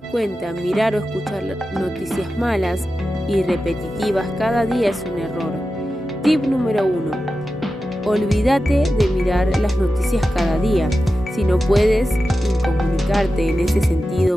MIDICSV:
0, 0, Header, 1, 6, 480
1, 0, Start_track
1, 0, Key_signature, 2, "minor"
1, 0, Tempo, 689655
1, 26, Time_signature, 4, 2, 24, 8
1, 9935, End_track
2, 0, Start_track
2, 0, Title_t, "Synth texture"
2, 0, Program_c, 0, 99
2, 0, Note_on_c, 0, 76, 80
2, 5797, Note_off_c, 0, 76, 0
2, 9935, End_track
3, 0, Start_track
3, 0, Title_t, "Ambient pad"
3, 0, Program_c, 1, 92
3, 0, Note_on_c, 1, 50, 69
3, 0, Note_on_c, 1, 59, 74
3, 0, Note_on_c, 1, 66, 82
3, 0, Note_on_c, 1, 69, 87
3, 2364, Note_on_c, 1, 61, 81
3, 3180, Note_off_c, 1, 59, 0
3, 5943, Note_on_c, 1, 59, 88
3, 6403, Note_off_c, 1, 61, 0
3, 9860, Note_on_c, 1, 61, 87
3, 9935, Note_off_c, 1, 50, 0
3, 9935, Note_off_c, 1, 59, 0
3, 9935, Note_off_c, 1, 61, 0
3, 9935, Note_off_c, 1, 66, 0
3, 9935, Note_off_c, 1, 69, 0
3, 9935, End_track
4, 0, Start_track
4, 0, Title_t, "Harp"
4, 0, Program_c, 2, 46
4, 1946, Note_on_c, 2, 59, 75
4, 2080, Note_on_c, 2, 54, 92
4, 2183, Note_off_c, 2, 59, 0
4, 2186, Note_on_c, 2, 59, 72
4, 2318, Note_off_c, 2, 59, 0
4, 2321, Note_on_c, 2, 59, 90
4, 2423, Note_off_c, 2, 59, 0
4, 2426, Note_on_c, 2, 59, 97
4, 2561, Note_on_c, 2, 47, 72
4, 2666, Note_on_c, 2, 71, 94
4, 2798, Note_off_c, 2, 59, 0
4, 2801, Note_on_c, 2, 59, 72
4, 2898, Note_off_c, 2, 54, 0
4, 2907, Note_on_c, 2, 54, 93
4, 3038, Note_off_c, 2, 59, 0
4, 3041, Note_on_c, 2, 59, 70
4, 3143, Note_off_c, 2, 59, 0
4, 3146, Note_on_c, 2, 59, 92
4, 3278, Note_off_c, 2, 59, 0
4, 3281, Note_on_c, 2, 59, 94
4, 3378, Note_off_c, 2, 47, 0
4, 3386, Note_on_c, 2, 47, 77
4, 3518, Note_off_c, 2, 71, 0
4, 3520, Note_on_c, 2, 71, 97
4, 3623, Note_off_c, 2, 59, 0
4, 3626, Note_on_c, 2, 59, 73
4, 3752, Note_off_c, 2, 54, 0
4, 3760, Note_on_c, 2, 54, 98
4, 3863, Note_off_c, 2, 59, 0
4, 3866, Note_on_c, 2, 59, 76
4, 3997, Note_off_c, 2, 59, 0
4, 4000, Note_on_c, 2, 59, 93
4, 4103, Note_off_c, 2, 59, 0
4, 4106, Note_on_c, 2, 59, 93
4, 4232, Note_off_c, 2, 47, 0
4, 4241, Note_on_c, 2, 47, 68
4, 4343, Note_off_c, 2, 71, 0
4, 4346, Note_on_c, 2, 71, 96
4, 4478, Note_off_c, 2, 59, 0
4, 4480, Note_on_c, 2, 59, 73
4, 4577, Note_off_c, 2, 54, 0
4, 4586, Note_on_c, 2, 54, 93
4, 4717, Note_off_c, 2, 59, 0
4, 4720, Note_on_c, 2, 59, 73
4, 4823, Note_off_c, 2, 59, 0
4, 4826, Note_on_c, 2, 59, 96
4, 4957, Note_off_c, 2, 59, 0
4, 4960, Note_on_c, 2, 59, 95
4, 5057, Note_off_c, 2, 47, 0
4, 5066, Note_on_c, 2, 47, 72
4, 5197, Note_off_c, 2, 71, 0
4, 5200, Note_on_c, 2, 71, 92
4, 5303, Note_off_c, 2, 59, 0
4, 5305, Note_on_c, 2, 59, 76
4, 5432, Note_off_c, 2, 54, 0
4, 5440, Note_on_c, 2, 54, 93
4, 5543, Note_off_c, 2, 59, 0
4, 5545, Note_on_c, 2, 59, 73
4, 5677, Note_off_c, 2, 59, 0
4, 5680, Note_on_c, 2, 59, 100
4, 5783, Note_off_c, 2, 59, 0
4, 5786, Note_on_c, 2, 59, 101
4, 5821, Note_off_c, 2, 47, 0
4, 5821, Note_off_c, 2, 54, 0
4, 5917, Note_off_c, 2, 59, 0
4, 5920, Note_on_c, 2, 59, 100
4, 6026, Note_on_c, 2, 47, 77
4, 6157, Note_off_c, 2, 71, 0
4, 6160, Note_on_c, 2, 71, 100
4, 6263, Note_off_c, 2, 59, 0
4, 6266, Note_on_c, 2, 59, 83
4, 6400, Note_on_c, 2, 54, 103
4, 6503, Note_off_c, 2, 59, 0
4, 6506, Note_on_c, 2, 59, 78
4, 6637, Note_off_c, 2, 59, 0
4, 6640, Note_on_c, 2, 59, 100
4, 6743, Note_off_c, 2, 59, 0
4, 6745, Note_on_c, 2, 59, 101
4, 6872, Note_off_c, 2, 47, 0
4, 6880, Note_on_c, 2, 47, 75
4, 6983, Note_off_c, 2, 71, 0
4, 6986, Note_on_c, 2, 71, 101
4, 7117, Note_off_c, 2, 59, 0
4, 7120, Note_on_c, 2, 59, 75
4, 7217, Note_off_c, 2, 54, 0
4, 7225, Note_on_c, 2, 54, 103
4, 7357, Note_off_c, 2, 59, 0
4, 7360, Note_on_c, 2, 59, 77
4, 7463, Note_off_c, 2, 59, 0
4, 7465, Note_on_c, 2, 59, 104
4, 7597, Note_off_c, 2, 59, 0
4, 7600, Note_on_c, 2, 59, 106
4, 7697, Note_off_c, 2, 47, 0
4, 7706, Note_on_c, 2, 47, 85
4, 7837, Note_off_c, 2, 71, 0
4, 7840, Note_on_c, 2, 71, 102
4, 7943, Note_off_c, 2, 59, 0
4, 7946, Note_on_c, 2, 59, 77
4, 8072, Note_off_c, 2, 54, 0
4, 8080, Note_on_c, 2, 54, 96
4, 8183, Note_off_c, 2, 59, 0
4, 8186, Note_on_c, 2, 59, 84
4, 8317, Note_off_c, 2, 59, 0
4, 8320, Note_on_c, 2, 59, 104
4, 8423, Note_off_c, 2, 59, 0
4, 8426, Note_on_c, 2, 59, 102
4, 8552, Note_off_c, 2, 47, 0
4, 8560, Note_on_c, 2, 47, 80
4, 8663, Note_off_c, 2, 71, 0
4, 8666, Note_on_c, 2, 71, 103
4, 8797, Note_off_c, 2, 59, 0
4, 8800, Note_on_c, 2, 59, 78
4, 8898, Note_off_c, 2, 54, 0
4, 8906, Note_on_c, 2, 54, 101
4, 9038, Note_off_c, 2, 59, 0
4, 9040, Note_on_c, 2, 59, 78
4, 9143, Note_off_c, 2, 59, 0
4, 9146, Note_on_c, 2, 59, 102
4, 9278, Note_off_c, 2, 59, 0
4, 9280, Note_on_c, 2, 59, 100
4, 9377, Note_off_c, 2, 47, 0
4, 9386, Note_on_c, 2, 47, 78
4, 9518, Note_off_c, 2, 71, 0
4, 9520, Note_on_c, 2, 71, 108
4, 9623, Note_off_c, 2, 59, 0
4, 9626, Note_on_c, 2, 59, 83
4, 9661, Note_off_c, 2, 47, 0
4, 9661, Note_off_c, 2, 54, 0
4, 9760, Note_on_c, 2, 54, 104
4, 9863, Note_off_c, 2, 59, 0
4, 9866, Note_on_c, 2, 59, 76
4, 9935, Note_off_c, 2, 54, 0
4, 9935, Note_off_c, 2, 59, 0
4, 9935, Note_off_c, 2, 71, 0
4, 9935, End_track
5, 0, Start_track
5, 0, Title_t, "Analog synth bass"
5, 0, Program_c, 3, 38
5, 5786, Note_on_c, 3, 35, 99
5, 5895, Note_off_c, 3, 35, 0
5, 6026, Note_on_c, 3, 38, 81
5, 6160, Note_on_c, 3, 30, 83
5, 6171, Note_off_c, 3, 38, 0
5, 6474, Note_off_c, 3, 30, 0
5, 6506, Note_on_c, 3, 33, 89
5, 6615, Note_off_c, 3, 33, 0
5, 6640, Note_on_c, 3, 35, 102
5, 6986, Note_on_c, 3, 30, 101
5, 6996, Note_off_c, 3, 35, 0
5, 7466, Note_on_c, 3, 35, 89
5, 7476, Note_off_c, 3, 30, 0
5, 7575, Note_off_c, 3, 35, 0
5, 7600, Note_on_c, 3, 38, 85
5, 7686, Note_off_c, 3, 38, 0
5, 7706, Note_on_c, 3, 35, 99
5, 7815, Note_off_c, 3, 35, 0
5, 7946, Note_on_c, 3, 38, 83
5, 8081, Note_on_c, 3, 30, 85
5, 8091, Note_off_c, 3, 38, 0
5, 8394, Note_off_c, 3, 30, 0
5, 8426, Note_on_c, 3, 33, 90
5, 8535, Note_off_c, 3, 33, 0
5, 8560, Note_on_c, 3, 35, 104
5, 8906, Note_on_c, 3, 30, 105
5, 8916, Note_off_c, 3, 35, 0
5, 9386, Note_on_c, 3, 35, 92
5, 9397, Note_off_c, 3, 30, 0
5, 9495, Note_off_c, 3, 35, 0
5, 9521, Note_on_c, 3, 38, 86
5, 9606, Note_off_c, 3, 38, 0
5, 9626, Note_on_c, 3, 38, 100
5, 9735, Note_off_c, 3, 38, 0
5, 9866, Note_on_c, 3, 42, 83
5, 9935, Note_off_c, 3, 42, 0
5, 9935, End_track
6, 0, Start_track
6, 0, Title_t, "Drums"
6, 160, Note_on_c, 9, 42, 51
6, 230, Note_off_c, 9, 42, 0
6, 401, Note_on_c, 9, 42, 62
6, 470, Note_off_c, 9, 42, 0
6, 506, Note_on_c, 9, 38, 116
6, 576, Note_off_c, 9, 38, 0
6, 641, Note_on_c, 9, 42, 35
6, 710, Note_off_c, 9, 42, 0
6, 881, Note_on_c, 9, 38, 58
6, 881, Note_on_c, 9, 42, 63
6, 881, Note_on_c, 9, 56, 82
6, 950, Note_off_c, 9, 38, 0
6, 950, Note_off_c, 9, 42, 0
6, 950, Note_off_c, 9, 56, 0
6, 1121, Note_on_c, 9, 56, 82
6, 1190, Note_off_c, 9, 56, 0
6, 1226, Note_on_c, 9, 56, 81
6, 1296, Note_off_c, 9, 56, 0
6, 1361, Note_on_c, 9, 42, 62
6, 1430, Note_off_c, 9, 42, 0
6, 1466, Note_on_c, 9, 38, 109
6, 1536, Note_off_c, 9, 38, 0
6, 1601, Note_on_c, 9, 42, 49
6, 1670, Note_off_c, 9, 42, 0
6, 1841, Note_on_c, 9, 42, 64
6, 1911, Note_off_c, 9, 42, 0
6, 2081, Note_on_c, 9, 42, 50
6, 2151, Note_off_c, 9, 42, 0
6, 2321, Note_on_c, 9, 42, 59
6, 2390, Note_off_c, 9, 42, 0
6, 2426, Note_on_c, 9, 38, 117
6, 2496, Note_off_c, 9, 38, 0
6, 2561, Note_on_c, 9, 42, 35
6, 2631, Note_off_c, 9, 42, 0
6, 2801, Note_on_c, 9, 38, 61
6, 2801, Note_on_c, 9, 42, 63
6, 2801, Note_on_c, 9, 56, 81
6, 2870, Note_off_c, 9, 38, 0
6, 2870, Note_off_c, 9, 42, 0
6, 2870, Note_off_c, 9, 56, 0
6, 3281, Note_on_c, 9, 42, 59
6, 3281, Note_on_c, 9, 56, 79
6, 3306, Note_off_c, 9, 42, 0
6, 3306, Note_on_c, 9, 42, 47
6, 3350, Note_off_c, 9, 56, 0
6, 3351, Note_off_c, 9, 42, 0
6, 3351, Note_on_c, 9, 42, 40
6, 3386, Note_on_c, 9, 38, 114
6, 3421, Note_off_c, 9, 42, 0
6, 3456, Note_off_c, 9, 38, 0
6, 3520, Note_on_c, 9, 42, 51
6, 3590, Note_off_c, 9, 42, 0
6, 3761, Note_on_c, 9, 42, 65
6, 3830, Note_off_c, 9, 42, 0
6, 4241, Note_on_c, 9, 42, 59
6, 4310, Note_off_c, 9, 42, 0
6, 4346, Note_on_c, 9, 38, 117
6, 4416, Note_off_c, 9, 38, 0
6, 4481, Note_on_c, 9, 42, 33
6, 4550, Note_off_c, 9, 42, 0
6, 4720, Note_on_c, 9, 38, 60
6, 4720, Note_on_c, 9, 42, 61
6, 4720, Note_on_c, 9, 56, 84
6, 4790, Note_off_c, 9, 38, 0
6, 4790, Note_off_c, 9, 42, 0
6, 4790, Note_off_c, 9, 56, 0
6, 4961, Note_on_c, 9, 42, 35
6, 4961, Note_on_c, 9, 56, 85
6, 5030, Note_off_c, 9, 42, 0
6, 5030, Note_off_c, 9, 56, 0
6, 5066, Note_on_c, 9, 56, 81
6, 5136, Note_off_c, 9, 56, 0
6, 5200, Note_on_c, 9, 42, 60
6, 5270, Note_off_c, 9, 42, 0
6, 5306, Note_on_c, 9, 38, 114
6, 5376, Note_off_c, 9, 38, 0
6, 5440, Note_on_c, 9, 42, 46
6, 5510, Note_off_c, 9, 42, 0
6, 5511, Note_on_c, 9, 42, 37
6, 5580, Note_off_c, 9, 42, 0
6, 5591, Note_on_c, 9, 42, 32
6, 5661, Note_off_c, 9, 42, 0
6, 5681, Note_on_c, 9, 42, 62
6, 5750, Note_off_c, 9, 42, 0
6, 5786, Note_on_c, 9, 36, 107
6, 5786, Note_on_c, 9, 42, 56
6, 5786, Note_on_c, 9, 75, 55
6, 5855, Note_off_c, 9, 36, 0
6, 5856, Note_off_c, 9, 42, 0
6, 5856, Note_off_c, 9, 75, 0
6, 6026, Note_on_c, 9, 75, 83
6, 6096, Note_off_c, 9, 75, 0
6, 6161, Note_on_c, 9, 42, 67
6, 6230, Note_off_c, 9, 42, 0
6, 6266, Note_on_c, 9, 36, 119
6, 6266, Note_on_c, 9, 38, 122
6, 6266, Note_on_c, 9, 42, 56
6, 6335, Note_off_c, 9, 36, 0
6, 6336, Note_off_c, 9, 38, 0
6, 6336, Note_off_c, 9, 42, 0
6, 6401, Note_on_c, 9, 75, 56
6, 6470, Note_off_c, 9, 75, 0
6, 6640, Note_on_c, 9, 36, 108
6, 6641, Note_on_c, 9, 42, 69
6, 6641, Note_on_c, 9, 56, 95
6, 6641, Note_on_c, 9, 75, 83
6, 6710, Note_off_c, 9, 36, 0
6, 6710, Note_off_c, 9, 42, 0
6, 6710, Note_off_c, 9, 56, 0
6, 6710, Note_off_c, 9, 75, 0
6, 6746, Note_on_c, 9, 42, 57
6, 6816, Note_off_c, 9, 42, 0
6, 6986, Note_on_c, 9, 75, 56
6, 7056, Note_off_c, 9, 75, 0
6, 7120, Note_on_c, 9, 36, 103
6, 7121, Note_on_c, 9, 38, 61
6, 7121, Note_on_c, 9, 42, 67
6, 7121, Note_on_c, 9, 56, 91
6, 7190, Note_off_c, 9, 36, 0
6, 7190, Note_off_c, 9, 38, 0
6, 7190, Note_off_c, 9, 42, 0
6, 7190, Note_off_c, 9, 56, 0
6, 7226, Note_on_c, 9, 38, 121
6, 7226, Note_on_c, 9, 42, 53
6, 7226, Note_on_c, 9, 75, 82
6, 7295, Note_off_c, 9, 38, 0
6, 7295, Note_off_c, 9, 42, 0
6, 7295, Note_off_c, 9, 75, 0
6, 7601, Note_on_c, 9, 42, 69
6, 7601, Note_on_c, 9, 75, 56
6, 7670, Note_off_c, 9, 42, 0
6, 7670, Note_off_c, 9, 75, 0
6, 7706, Note_on_c, 9, 36, 110
6, 7706, Note_on_c, 9, 42, 55
6, 7776, Note_off_c, 9, 36, 0
6, 7776, Note_off_c, 9, 42, 0
6, 7841, Note_on_c, 9, 75, 79
6, 7910, Note_off_c, 9, 75, 0
6, 8080, Note_on_c, 9, 42, 67
6, 8150, Note_off_c, 9, 42, 0
6, 8186, Note_on_c, 9, 36, 124
6, 8186, Note_on_c, 9, 38, 125
6, 8186, Note_on_c, 9, 42, 57
6, 8186, Note_on_c, 9, 75, 54
6, 8256, Note_off_c, 9, 36, 0
6, 8256, Note_off_c, 9, 38, 0
6, 8256, Note_off_c, 9, 42, 0
6, 8256, Note_off_c, 9, 75, 0
6, 8426, Note_on_c, 9, 75, 36
6, 8460, Note_off_c, 9, 75, 0
6, 8460, Note_on_c, 9, 75, 47
6, 8493, Note_off_c, 9, 75, 0
6, 8493, Note_on_c, 9, 75, 56
6, 8527, Note_off_c, 9, 75, 0
6, 8527, Note_on_c, 9, 75, 65
6, 8560, Note_on_c, 9, 36, 113
6, 8561, Note_on_c, 9, 42, 67
6, 8561, Note_on_c, 9, 56, 92
6, 8587, Note_off_c, 9, 42, 0
6, 8587, Note_on_c, 9, 42, 55
6, 8596, Note_off_c, 9, 75, 0
6, 8613, Note_off_c, 9, 42, 0
6, 8613, Note_on_c, 9, 42, 45
6, 8630, Note_off_c, 9, 36, 0
6, 8630, Note_off_c, 9, 56, 0
6, 8640, Note_off_c, 9, 42, 0
6, 8640, Note_on_c, 9, 42, 37
6, 8666, Note_off_c, 9, 42, 0
6, 8666, Note_on_c, 9, 42, 57
6, 8700, Note_off_c, 9, 42, 0
6, 8700, Note_on_c, 9, 42, 25
6, 8733, Note_off_c, 9, 42, 0
6, 8733, Note_on_c, 9, 42, 20
6, 8767, Note_off_c, 9, 42, 0
6, 8767, Note_on_c, 9, 42, 16
6, 8800, Note_on_c, 9, 56, 91
6, 8800, Note_on_c, 9, 75, 54
6, 8837, Note_off_c, 9, 42, 0
6, 8870, Note_off_c, 9, 56, 0
6, 8870, Note_off_c, 9, 75, 0
6, 8906, Note_on_c, 9, 56, 90
6, 8975, Note_off_c, 9, 56, 0
6, 9040, Note_on_c, 9, 38, 62
6, 9040, Note_on_c, 9, 42, 70
6, 9110, Note_off_c, 9, 38, 0
6, 9110, Note_off_c, 9, 42, 0
6, 9146, Note_on_c, 9, 38, 122
6, 9146, Note_on_c, 9, 42, 56
6, 9216, Note_off_c, 9, 38, 0
6, 9216, Note_off_c, 9, 42, 0
6, 9386, Note_on_c, 9, 75, 51
6, 9453, Note_off_c, 9, 75, 0
6, 9453, Note_on_c, 9, 75, 43
6, 9521, Note_off_c, 9, 75, 0
6, 9521, Note_on_c, 9, 42, 71
6, 9521, Note_on_c, 9, 75, 35
6, 9521, Note_on_c, 9, 82, 76
6, 9574, Note_off_c, 9, 75, 0
6, 9574, Note_on_c, 9, 75, 28
6, 9590, Note_off_c, 9, 42, 0
6, 9590, Note_off_c, 9, 82, 0
6, 9626, Note_on_c, 9, 36, 111
6, 9627, Note_off_c, 9, 75, 0
6, 9627, Note_on_c, 9, 42, 54
6, 9627, Note_on_c, 9, 75, 77
6, 9696, Note_off_c, 9, 36, 0
6, 9696, Note_off_c, 9, 42, 0
6, 9696, Note_off_c, 9, 75, 0
6, 9935, End_track
0, 0, End_of_file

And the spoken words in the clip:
cuenta, mirar o escuchar noticias malas y repetitivas cada día es un error. Tip número 1 Olvídate de mirar las noticias cada día. Si no puedes incomunicarte en ese sentido,